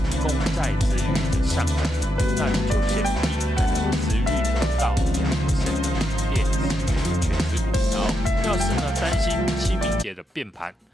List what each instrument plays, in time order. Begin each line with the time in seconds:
Already playing: detuned saw bass C2, fm electric piano C3 D3 E3 B3, analog synth pad E3 D4 B4
0.03 snare
0.10 fm electric piano C3 D3 E3 C4, closed hi-hat
0.21 shaker
0.29 closed hi-hat, shaker
0.38 detuned saw bass G1, snare
0.46 snare, closed hi-hat
0.55 shaker
0.63 closed hi-hat, shaker
0.80 fm electric piano C3 D3 E3 B3, kick, closed hi-hat
0.90 closed hi-hat, shaker
0.98 closed hi-hat, shaker
1.06 fm electric piano C3 D3 E3 C4
1.15 snare, closed hi-hat
1.25 shaker
1.32 detuned saw bass C2, kick, closed hi-hat, shaker
1.50 detuned saw bass E2, closed hi-hat
1.59 shaker
1.67 detuned saw bass D2, closed hi-hat, shaker
1.76 snare
1.85 snare, closed hi-hat, open hi-hat
1.94 shaker
2.02 detuned saw bass G1, closed hi-hat, shaker
2.18 detuned saw bass G1, fm electric piano G3 A3 B3 F#4, analog synth pad A3 A5, grand piano B4, kick, closed hi-hat
2.29 closed hi-hat, shaker
2.37 closed hi-hat, shaker
2.45 fm electric piano G3 A3 B3 F#4, snare
2.54 snare, closed hi-hat
2.70 grand piano D5, kick, closed hi-hat, shaker
2.81 snare
2.88 fm electric piano G3 A3 B3 G4, closed hi-hat
2.98 shaker
3.05 grand piano G5, closed hi-hat, shaker
3.15 detuned saw bass D2, snare
3.23 snare, closed hi-hat
3.33 shaker
3.40 closed hi-hat, shaker
3.57 fm electric piano G3 A3 B3 F#4, grand piano F#5, kick, closed hi-hat
3.67 closed hi-hat, shaker
3.75 closed hi-hat, shaker
3.83 fm electric piano G3 A3 B3 G4
3.92 snare, closed hi-hat
4.02 shaker
4.10 detuned saw bass G1, kick, closed hi-hat, shaker
4.26 detuned saw bass B1, grand piano E5, closed hi-hat
4.37 shaker
4.45 closed hi-hat, shaker
4.55 snare
4.61 grand piano D5, snare, closed hi-hat, open hi-hat
4.71 shaker
4.78 grand piano F5, closed hi-hat, shaker
4.96 detuned saw bass C#2, fm electric piano C#3 D#3 F3 C4, analog synth pad F3 D#4 C5, kick, closed hi-hat
5.06 closed hi-hat, shaker
5.14 closed hi-hat, shaker
5.22 fm electric piano C#3 D#3 F3 C4, snare
5.31 snare, closed hi-hat
5.48 kick, closed hi-hat, shaker
5.58 snare
5.65 fm electric piano C#3 D#3 F3 C#4, closed hi-hat
5.76 shaker
5.84 closed hi-hat, shaker
5.93 detuned saw bass G#1, snare
6.01 snare, closed hi-hat
6.10 shaker
6.18 closed hi-hat, shaker
6.35 fm electric piano C#3 D#3 F3 C4, kick, closed hi-hat
6.45 closed hi-hat, shaker
6.53 closed hi-hat, shaker
6.61 fm electric piano C#3 D#3 F3 C#4
6.70 snare, closed hi-hat
6.80 shaker
6.88 detuned saw bass C#2, kick, snare, closed hi-hat, shaker
6.96 snare, closed hi-hat
7.05 detuned saw bass F2, closed hi-hat
7.14 shaker
7.22 detuned saw bass D#2, kick, closed hi-hat, shaker
7.32 snare
7.40 snare, closed hi-hat, open hi-hat
7.49 shaker
7.57 detuned saw bass G#1, closed hi-hat, shaker
7.74 detuned saw bass F1, fm electric piano F3 G3 A3 E4, analog synth pad G3 A4 G5, grand piano C5, kick, closed hi-hat, crash
7.83 closed hi-hat, shaker
7.92 closed hi-hat, shaker
8.00 fm electric piano F3 G3 A3 E4, snare
8.09 snare, closed hi-hat
8.25 grand piano E5, kick, closed hi-hat, shaker
8.36 snare
8.43 fm electric piano F3 G3 A3 F4, closed hi-hat
8.53 closed hi-hat, shaker
8.60 grand piano G5, closed hi-hat, shaker
8.70 detuned saw bass C2, snare, closed hi-hat
8.77 grand piano F5, snare, closed hi-hat
8.88 closed hi-hat, shaker
8.96 snare, closed hi-hat, shaker
9.05 snare, closed hi-hat
9.12 fm electric piano F3 G3 A3 E4, grand piano E5, kick, closed hi-hat
9.22 closed hi-hat, shaker
9.30 closed hi-hat, shaker
9.38 fm electric piano F3 G3 A3 F4
9.48 snare, closed hi-hat
9.57 shaker
9.65 detuned saw bass F1, kick, closed hi-hat, shaker
9.81 detuned saw bass A1, grand piano D5, closed hi-hat
9.92 closed hi-hat, shaker
9.99 closed hi-hat, shaker